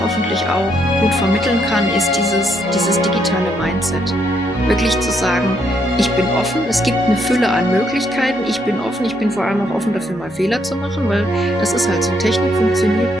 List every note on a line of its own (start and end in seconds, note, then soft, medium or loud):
0.00 0.67 F#2 soft
0.00 0.71 A#3 soft
0.00 0.71 D#4 soft
0.00 0.21 A#4 soft
0.00 0.70 C#5 soft
0.00 0.72 F#5 soft
0.23 0.70 G#4 soft
0.70 1.62 F1 soft
0.70 3.55 F2 soft
0.70 1.65 B3 soft
0.70 1.64 C#4 soft
0.70 2.61 G#4 soft
0.70 2.61 C#5 soft
0.70 1.18 G#5 medium
1.18 2.64 F5 medium
1.66 2.15 C#4 soft
2.16 3.60 G#3 soft
2.65 3.11 F4 soft
2.65 3.58 G#4 medium
2.65 3.58 B4 medium
2.65 3.61 C#5 medium
3.12 3.60 D#4 soft
3.59 4.52 F#1 soft
3.59 4.54 F#2 soft
3.59 4.06 A#3 soft
3.59 4.07 C#4 soft
3.59 5.57 F#4 soft
3.59 5.53 A#4 soft
4.08 4.56 C#4 soft
4.56 5.54 B1 soft
4.56 5.56 B2 soft
4.56 5.56 B3 soft
4.56 5.05 D#4 soft
4.56 5.54 D#5 medium
5.07 5.57 D#4 soft
5.57 6.67 B1 soft
5.57 6.69 B2 soft
5.57 6.12 G#3 soft
5.57 6.69 C#4 soft
5.57 6.71 G#4 soft
5.57 6.71 C#5 soft
5.57 6.72 F5 medium
6.13 6.70 G#3 soft
6.71 7.85 A#1 soft
6.71 7.75 A#2 soft
6.71 9.95 A#3 soft
6.71 9.95 C#4 soft
6.71 9.96 F#4 soft
6.71 9.96 C#5 soft
6.71 9.03 F#5 medium
7.90 8.44 A#2 soft
8.48 9.06 B2 soft
9.07 9.65 C#3 soft
9.65 10.20 D#3 soft
10.20 13.19 F#2 soft
10.20 13.19 C#4 soft
10.20 13.19 A#4 soft
10.20 13.19 C#5 soft
11.24 12.20 F4 medium
12.24 13.19 F#4 medium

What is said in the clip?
hoffentlich auch gut vermitteln kann, ist dieses, dieses digitale Mindset wirklich zu sagen, ich bin offen, es gibt eine Fülle an Möglichkeiten, ich bin offen, ich bin vor allem auch offen dafür, mal Fehler zu machen, weil das ist halt so. Technik funktioniert